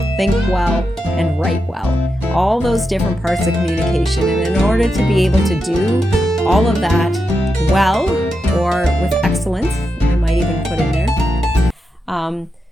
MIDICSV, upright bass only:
0, 0, Header, 1, 3, 480
1, 0, Start_track
1, 0, Key_signature, -1, "major"
1, 0, Tempo, 389358
1, 1292, Time_signature, 4, 2, 24, 8
1, 14430, End_track
2, 0, Start_track
2, 0, Title_t, "Upright bass"
2, 0, Program_c, 0, 32
2, 0, Note_on_c, 0, 36, 81
2, 134, Note_off_c, 0, 36, 0
2, 326, Note_on_c, 0, 31, 76
2, 1098, Note_off_c, 0, 31, 0
2, 1290, Note_on_c, 0, 41, 70
2, 2061, Note_off_c, 0, 41, 0
2, 2253, Note_on_c, 0, 36, 74
2, 3024, Note_off_c, 0, 36, 0
2, 3207, Note_on_c, 0, 29, 68
2, 3679, Note_off_c, 0, 29, 0
2, 3696, Note_on_c, 0, 33, 82
2, 4164, Note_off_c, 0, 33, 0
2, 4175, Note_on_c, 0, 40, 76
2, 4644, Note_off_c, 0, 40, 0
2, 4652, Note_on_c, 0, 36, 73
2, 5123, Note_off_c, 0, 36, 0
2, 5140, Note_on_c, 0, 39, 71
2, 5608, Note_off_c, 0, 39, 0
2, 5630, Note_on_c, 0, 34, 80
2, 6093, Note_off_c, 0, 34, 0
2, 6106, Note_on_c, 0, 36, 88
2, 6571, Note_off_c, 0, 36, 0
2, 6578, Note_on_c, 0, 39, 86
2, 6859, Note_off_c, 0, 39, 0
2, 7078, Note_on_c, 0, 43, 76
2, 7537, Note_off_c, 0, 43, 0
2, 7553, Note_on_c, 0, 41, 84
2, 8014, Note_off_c, 0, 41, 0
2, 8036, Note_on_c, 0, 38, 86
2, 8496, Note_off_c, 0, 38, 0
2, 8507, Note_on_c, 0, 43, 83
2, 8970, Note_off_c, 0, 43, 0
2, 8979, Note_on_c, 0, 36, 78
2, 9446, Note_off_c, 0, 36, 0
2, 9468, Note_on_c, 0, 38, 83
2, 9930, Note_off_c, 0, 38, 0
2, 9940, Note_on_c, 0, 40, 79
2, 10405, Note_off_c, 0, 40, 0
2, 10423, Note_on_c, 0, 39, 78
2, 10886, Note_off_c, 0, 39, 0
2, 10894, Note_on_c, 0, 38, 70
2, 11361, Note_off_c, 0, 38, 0
2, 11379, Note_on_c, 0, 33, 75
2, 11843, Note_off_c, 0, 33, 0
2, 11857, Note_on_c, 0, 34, 79
2, 12321, Note_off_c, 0, 34, 0
2, 12334, Note_on_c, 0, 33, 82
2, 12799, Note_off_c, 0, 33, 0
2, 12824, Note_on_c, 0, 31, 76
2, 13283, Note_off_c, 0, 31, 0
2, 13298, Note_on_c, 0, 36, 91
2, 13759, Note_off_c, 0, 36, 0
2, 13767, Note_on_c, 0, 34, 86
2, 14233, Note_off_c, 0, 34, 0
2, 14238, Note_on_c, 0, 35, 85
2, 14430, Note_off_c, 0, 35, 0
2, 14430, End_track
3, 0, Start_track
3, 0, Title_t, "Muted upright bass strokes"
3, 6895, Note_on_c, 9, 29, 36
3, 7018, Note_off_c, 9, 29, 0
3, 14430, End_track
0, 0, End_of_file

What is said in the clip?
think well, and write well. All those different parts of communication. And in order to be able to do all of that well or with excellence, I might even put in there. Um,